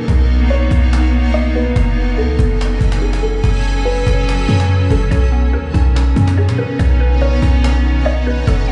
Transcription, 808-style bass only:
0.08 0.69 B1 loud
0.71 1.72 B1 loud
1.76 2.19 F#1 loud
2.18 2.38 C#2 loud
2.39 2.79 F#1 loud
2.81 3.41 F#1 loud
3.44 4.04 F#1 loud
4.07 4.47 F#1 loud
4.49 4.89 F#2 loud
4.91 5.11 F#1 loud
5.11 5.55 B1 loud
5.54 5.73 D#2 loud
5.74 6.15 B1 loud
6.16 6.50 F#2 loud
6.48 6.58 B2 medium
6.79 7.40 B1 loud
7.42 8.43 B1 loud
8.47 8.71 F#1 loud

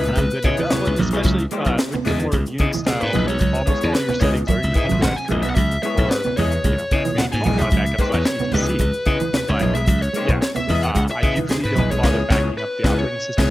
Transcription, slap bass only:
0.00 0.11 C#2 medium
0.18 0.28 C#2 medium
0.44 0.55 C#3 medium
0.87 0.96 C#2 medium
0.99 1.14 A#1 medium
1.14 1.23 B1 medium
1.25 1.45 C#2 loud
1.66 1.76 B1 loud
2.07 2.26 E2 medium
2.33 2.44 C#2 medium
2.60 2.70 C#3 medium
3.02 3.11 G#2 medium
3.15 3.29 A#1 medium
3.29 3.38 B1 medium
3.41 3.61 C#2 medium
3.83 3.92 E2 medium
4.22 4.42 C#2 loud
4.64 4.73 C#2 medium
4.76 4.86 G#2 medium
4.91 5.00 G#1 medium
5.04 5.14 G#1 medium
5.31 5.44 A#1 loud
5.44 5.53 B1 medium
5.57 5.76 C#2 loud
5.98 6.07 B1 medium
6.38 6.58 E2 medium
6.65 6.75 C#2 medium
6.92 7.02 C#3 loud
7.34 7.42 G#2 medium
7.46 7.56 A#1 loud
7.61 7.69 B1 medium
7.73 7.92 C#2 loud
8.14 8.23 E2 medium
8.54 8.73 C#2 medium
8.80 8.90 C#2 medium
9.07 9.17 C#3 medium
9.49 9.58 C#2 medium
9.62 9.76 A#1 loud
9.76 9.85 B1 medium
9.88 10.07 C#2 loud
10.29 10.38 B1 medium
10.70 10.89 E2 medium
10.96 11.06 C#2 medium
11.23 11.33 C#3 medium
11.65 11.74 G#2 medium
11.78 11.88 A#1 medium
11.92 12.01 B1 loud
12.04 12.22 C#2 loud
12.31 12.49 C#2 loud
12.84 13.03 C#2 loud
13.38 13.49 C#2 loud

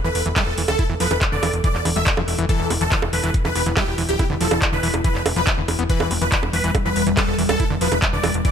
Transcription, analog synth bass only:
0.04 0.11 E1 medium
0.15 0.22 E1 loud
0.26 0.33 E1 loud
0.47 0.54 E1 medium
0.58 0.65 E1 medium
0.68 0.75 D1 loud
0.90 0.97 E1 medium
1.00 1.07 E1 loud
1.11 1.18 E1 medium
1.32 1.39 E1 medium
1.43 1.50 E1 loud
1.53 1.60 E1 medium
1.75 1.82 E1 medium
1.85 1.92 E1 loud
1.96 2.03 E1 loud
2.17 2.24 E1 medium
2.28 2.35 E1 loud
2.38 2.46 E1 loud
2.60 2.67 E1 medium
2.70 2.77 E1 loud
2.81 2.88 E1 medium
3.02 3.09 E1 medium
3.13 3.20 E1 loud
3.24 3.31 E1 medium
3.45 3.52 E1 medium
3.55 3.63 E1 loud
3.66 3.73 E1 loud
3.87 3.94 E1 medium
3.98 4.05 E1 loud
4.09 4.16 D1 medium
4.30 4.37 E1 medium
4.41 4.48 E1 loud
4.51 4.58 E1 medium
4.73 4.80 E1 medium
4.83 4.90 E1 loud
4.94 5.01 E1 medium
5.15 5.22 E1 medium
5.26 5.33 E1 loud
5.36 5.43 E1 medium
5.58 5.65 E1 medium
5.68 5.75 E1 loud
5.79 5.86 E1 medium
6.00 6.07 E1 medium
6.11 6.18 E1 loud
6.21 6.28 E1 medium
6.43 6.50 E1 medium
6.53 6.60 E1 medium
6.64 6.71 E1 medium
6.85 6.92 E1 medium
6.96 7.03 E1 loud
7.07 7.14 E1 loud
7.28 7.35 E1 medium
7.38 7.46 E1 loud
7.49 7.56 D1 medium
7.70 7.77 E1 medium
7.81 7.88 E1 loud
7.92 7.99 E1 medium
8.13 8.20 E1 medium
8.24 8.31 E1 loud
8.34 8.41 E1 medium

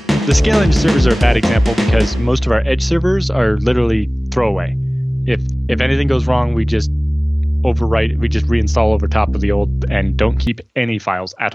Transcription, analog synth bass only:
0.09 0.18 D2 loud
0.31 1.00 D2 loud
0.99 1.07 F2 medium
1.21 1.37 C2 medium
1.44 1.52 F2 loud
1.88 2.05 A1 loud
2.11 5.67 C2 medium
5.69 9.25 D2 medium
9.27 10.47 C2 medium

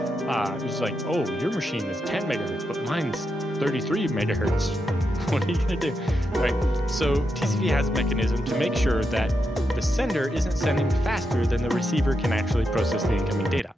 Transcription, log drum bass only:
4.47 4.83 G2 loud
4.88 5.23 F2 loud
5.28 5.51 G2 loud
6.08 6.32 F2 loud
6.35 6.47 G#1 loud
6.49 6.60 A#1 medium
6.62 6.98 G#1 loud
7.02 7.37 G#1 loud
7.42 7.89 G#2 loud
7.95 8.19 G#1 loud
8.76 9.12 C2 loud
9.17 9.52 A#1 medium
9.56 9.80 C2 loud
10.36 10.60 A#1 loud
10.63 10.76 F2 loud
10.77 10.92 G2 loud
10.90 11.26 F2 loud
11.31 11.66 F2 loud
11.70 12.18 F3 loud
12.24 12.48 F2 loud
12.51 12.63 F2 loud
12.78 12.90 D#2 medium
13.05 13.41 G2 loud
13.45 13.60 F2 medium

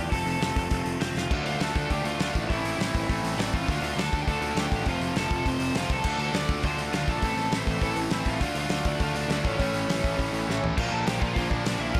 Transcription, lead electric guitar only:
0.11 0.97 A4 medium
0.11 1.03 A5 loud
1.01 1.15 C4 medium
1.01 1.16 C5 medium
1.17 1.44 F4 medium
1.17 1.44 F5 medium
1.47 1.61 F4 medium
1.47 1.61 F5 medium
1.61 1.88 A4 medium
1.61 1.89 A5 medium
1.90 2.05 G4 medium
1.90 2.06 G5 loud
2.04 2.33 F4 medium
2.04 2.32 F5 medium
2.50 3.05 E4 medium
2.50 3.05 E5 medium
3.39 3.53 D4 medium
3.39 3.54 D5 medium
3.54 3.82 F4 medium
3.54 3.83 F5 medium
3.84 3.97 F4 medium
3.84 3.99 F5 medium
3.99 4.19 A4 medium
3.99 4.22 A5 medium
4.22 4.28 G5 medium
4.28 4.55 A4 medium
4.28 4.58 A5 medium
4.59 4.85 G4 medium
4.59 4.89 G5 loud
4.87 5.14 F4 medium
4.87 5.18 F5 loud
5.17 5.44 A4 medium
5.17 5.47 A5 medium
5.48 5.74 C5 medium
5.48 5.78 C6 loud
5.76 5.89 F4 medium
5.76 5.91 F5 medium
5.92 6.18 A4 medium
5.92 6.20 A5 loud
6.20 6.34 A4 medium
6.20 6.34 A5 loud
6.36 6.63 D5 medium
6.36 6.65 D6 medium
6.65 6.78 C5 medium
6.65 6.78 C6 loud
6.94 7.07 F4 medium
6.94 7.09 F5 medium
7.08 7.36 A4 medium
7.08 7.38 A5 loud
7.38 7.51 A4 medium
7.38 7.55 A5 medium
7.53 7.80 C5 medium
7.53 7.84 C6 medium
7.83 7.96 A4 medium
7.83 7.97 A5 loud
8.13 8.26 C4 medium
8.13 8.28 C5 medium
8.27 8.54 F4 medium
8.27 8.58 F5 medium
8.58 8.84 F4 medium
8.58 8.85 F5 medium
8.87 9.00 D4 medium
8.87 9.02 D5 medium
9.01 9.15 F4 medium
9.01 9.17 F5 loud
9.15 9.29 D4 medium
9.15 9.30 D5 medium
9.30 9.35 D4 medium
9.30 9.37 D5 medium
9.45 10.59 C#4 medium
9.45 10.63 C#5 medium
10.78 10.92 F4 medium
10.78 10.93 F5 loud
10.92 11.06 A4 medium
10.92 11.06 A5 medium
11.06 11.21 G4 medium
11.06 11.22 G5 medium
11.19 11.35 F4 medium
11.19 11.33 F5 medium
11.35 11.50 F4 medium
11.35 11.50 F5 loud
11.50 11.79 D4 medium
11.50 11.80 D5 medium
11.80 11.95 E4 medium
11.80 11.94 E5 medium
11.94 12.00 F4 medium
11.94 12.00 F5 loud

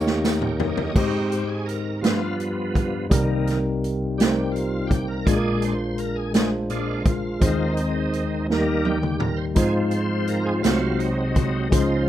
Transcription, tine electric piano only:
0.00 0.92 D#2 medium
0.00 0.92 D#3 medium
0.00 0.98 A#3 medium
0.00 0.95 D#4 medium
0.00 0.97 G4 medium
0.00 0.62 A#4 medium
0.00 0.98 C#5 medium
0.94 2.00 G#2 medium
0.94 1.68 G#3 medium
0.94 1.69 D#4 medium
0.94 1.70 G4 medium
0.94 1.70 C5 medium
2.02 3.07 G2 medium
2.02 2.76 G3 medium
2.02 2.76 D4 soft
2.02 2.77 F4 soft
2.02 2.77 B4 medium
3.10 5.23 C2 medium
3.10 5.23 C3 medium
3.10 3.84 G3 medium
3.10 3.84 C4 medium
3.10 3.85 D#4 medium
3.10 3.85 A#4 medium
4.18 4.92 G3 medium
4.18 4.92 C4 medium
4.18 4.93 D#4 medium
4.18 4.27 A#4 medium
4.28 4.97 C5 medium
5.26 7.38 A#1 medium
5.26 7.39 A#2 medium
5.26 6.00 G#3 medium
5.26 6.00 D4 medium
5.26 6.01 F4 medium
5.26 5.35 G#4 medium
5.37 6.05 A#4 medium
6.33 7.07 G#3 medium
6.33 7.08 D4 soft
6.33 7.08 F4 medium
6.33 7.09 C5 medium
7.40 8.46 D#2 medium
7.40 8.45 D#3 medium
7.40 8.14 G#3 medium
7.40 8.15 C4 medium
7.40 8.15 D#4 medium
7.40 8.16 C5 medium
8.48 9.53 D#2 soft
8.48 9.53 D#3 medium
8.48 9.22 G3 medium
8.48 9.22 A#3 soft
8.48 9.23 D#4 medium
8.48 9.24 A#4 medium
9.54 10.60 G#2 medium
9.54 10.29 G#3 medium
9.54 10.29 D#4 medium
9.54 10.30 F4 medium
9.54 10.31 C5 medium
10.63 11.68 C2 medium
10.63 11.68 C3 medium
10.63 11.37 G#3 medium
10.63 11.37 D#4 medium
10.63 11.38 F#4 soft
10.63 11.38 C5 medium
11.70 12.09 C#2 medium
11.70 12.09 C#3 medium
11.70 12.09 G#3 medium
11.70 12.09 C#4 medium
11.70 12.09 F4 medium
11.70 12.09 C5 medium

